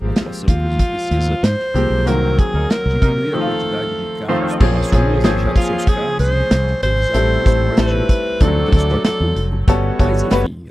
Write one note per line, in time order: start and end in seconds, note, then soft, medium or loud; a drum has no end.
0.00 0.11 G#1 medium
0.00 0.36 F3 medium
0.00 0.36 G#3 medium
0.00 0.37 A#3 medium
0.00 0.37 C4 medium
0.00 0.37 G4 medium
0.16 snare loud
0.16 closed hi-hat medium
0.48 0.80 D#2 medium
0.48 1.46 F4 loud
0.48 kick loud
0.48 closed hi-hat medium
0.79 kick medium
0.79 closed hi-hat medium
1.11 1.33 D#2 medium
1.11 closed hi-hat medium
1.43 1.54 G#2 loud
1.43 2.09 C5 loud
1.43 snare loud
1.43 closed hi-hat loud
1.59 snare soft
1.74 1.85 C2 medium
1.74 1.95 F3 medium
1.74 1.96 G#3 medium
1.74 1.96 A#3 medium
1.74 1.96 C4 medium
1.74 1.96 G4 medium
1.74 closed hi-hat medium
1.90 2.06 B1 medium
2.06 2.39 C2 loud
2.06 2.90 D#3 medium
2.06 2.91 F#3 medium
2.06 2.91 A#3 medium
2.06 2.91 C4 medium
2.06 2.91 F#4 medium
2.06 2.41 A#4 medium
2.06 closed hi-hat medium
2.39 2.72 G#4 loud
2.39 kick medium
2.39 closed hi-hat medium
2.54 2.65 D2 medium
2.54 2.68 F#3 medium
2.54 2.68 D#4 medium
2.54 2.68 A#4 medium
2.70 3.36 A#4 medium
2.70 snare loud
2.70 closed hi-hat medium
2.86 2.97 C2 loud
3.02 3.23 C3 medium
3.02 3.12 F#3 medium
3.02 3.12 D#4 medium
3.02 3.12 A#4 loud
3.02 kick loud
3.02 closed hi-hat medium
3.33 4.10 D#3 medium
3.33 4.10 F3 medium
3.33 4.10 A3 medium
3.33 4.10 C4 medium
3.33 3.40 D#4 medium
3.33 4.29 A4 medium
3.41 4.13 F4 medium
4.28 4.50 D#3 medium
4.28 4.50 F3 medium
4.28 4.50 A3 medium
4.28 4.56 A3 loud
4.28 4.50 C4 medium
4.28 4.56 F4 medium
4.28 4.50 F4 medium
4.28 4.56 C5 medium
4.60 4.82 A#1 loud
4.60 4.81 F3 medium
4.60 6.79 F3 medium
4.60 4.81 A#3 medium
4.60 4.82 C4 medium
4.60 4.82 C#4 medium
4.60 6.79 C#4 medium
4.60 6.79 G#4 loud
4.60 4.82 G#4 medium
4.60 kick loud
4.60 crash loud
4.92 5.24 A#1 loud
4.92 5.13 F3 medium
4.92 5.13 A#3 medium
4.92 5.13 C4 medium
4.92 5.13 C#4 medium
4.92 5.14 G#4 medium
4.92 kick medium
4.92 closed hi-hat medium
5.24 5.46 G#1 medium
5.24 6.08 F3 medium
5.24 6.08 A#3 medium
5.24 6.08 C4 medium
5.24 6.08 C#4 medium
5.24 6.08 G#4 loud
5.24 snare loud
5.24 closed hi-hat medium
5.56 5.91 F4 medium
5.56 kick loud
5.56 closed hi-hat medium
5.87 6.20 G#4 loud
5.87 kick loud
5.87 closed hi-hat medium
6.19 6.41 C2 medium
6.19 6.79 C5 loud
6.19 closed hi-hat medium
6.51 6.73 C2 medium
6.51 snare loud
6.51 closed hi-hat loud
6.67 snare soft
6.83 7.04 G#1 medium
6.83 7.80 C5 loud
6.83 closed hi-hat medium
7.13 7.36 A1 loud
7.13 8.07 E3 medium
7.13 7.35 G3 medium
7.13 7.35 A3 medium
7.13 7.35 C4 medium
7.13 8.07 C4 medium
7.13 7.35 E4 medium
7.13 8.07 A4 medium
7.13 7.35 A4 medium
7.13 closed hi-hat medium
7.45 7.68 A1 loud
7.45 7.67 G3 medium
7.45 7.67 A3 medium
7.45 7.67 C4 medium
7.45 7.67 E4 medium
7.45 7.67 C5 medium
7.45 kick loud
7.45 closed hi-hat medium
7.77 7.99 A1 medium
7.77 8.41 G3 medium
7.77 8.39 A3 medium
7.77 8.40 C4 medium
7.77 8.41 E4 medium
7.77 8.40 A4 medium
7.77 8.43 B4 medium
7.77 snare loud
7.77 closed hi-hat medium
8.09 kick loud
8.09 closed hi-hat medium
8.40 8.62 D2 loud
8.40 8.47 F3 medium
8.40 9.42 A3 medium
8.40 9.34 A3 medium
8.40 9.43 C4 medium
8.40 9.43 D4 medium
8.40 9.34 F#4 medium
8.40 9.04 A4 loud
8.40 9.43 A4 medium
8.40 9.34 D5 medium
8.40 kick loud
8.40 closed hi-hat loud
8.47 9.46 F#3 medium
8.72 8.94 D2 medium
8.72 kick loud
8.72 closed hi-hat medium
8.89 snare soft
9.05 9.49 A4 medium
9.05 snare loud
9.05 closed hi-hat medium
9.20 9.31 E2 medium
9.36 9.52 F1 medium
9.36 closed hi-hat medium
9.52 9.63 F#1 medium
9.68 9.89 G1 loud
9.68 9.89 G3 medium
9.68 10.46 A3 medium
9.68 9.89 B3 medium
9.68 9.89 C#4 medium
9.68 10.46 F#4 medium
9.68 9.89 F#4 medium
9.68 9.89 A4 loud
9.68 10.46 C#5 loud
9.68 kick loud
9.68 closed hi-hat medium
9.99 10.21 G1 loud
9.99 10.20 G3 medium
9.99 10.20 B3 medium
9.99 10.20 C#4 medium
9.99 10.21 F#4 medium
9.99 10.21 A4 medium
9.99 kick loud
9.99 closed hi-hat medium
10.31 10.46 F#1 medium
10.31 10.46 G3 loud
10.31 10.46 B3 medium
10.31 10.46 C#4 medium
10.31 10.46 F#4 medium
10.31 10.46 B4 loud
10.31 snare loud
10.31 closed hi-hat medium